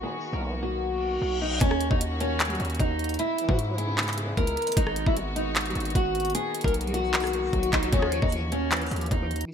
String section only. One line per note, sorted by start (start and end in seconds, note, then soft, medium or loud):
0.00 1.58 D#3 medium
0.00 1.60 A#3 medium
0.00 1.58 B3 medium
0.00 1.58 F#4 medium
1.61 3.17 D#3 medium
1.61 3.17 A#3 medium
1.61 3.17 C#4 medium
1.61 3.17 F#4 medium
3.19 4.75 C#3 medium
3.19 6.32 G#3 medium
3.19 7.89 B3 medium
3.19 4.75 E4 medium
4.77 9.45 D#3 medium
4.77 6.33 F#4 medium
6.35 7.91 A#3 medium
6.35 9.45 F#4 medium
7.93 9.45 A#3 medium
7.93 9.45 C#4 medium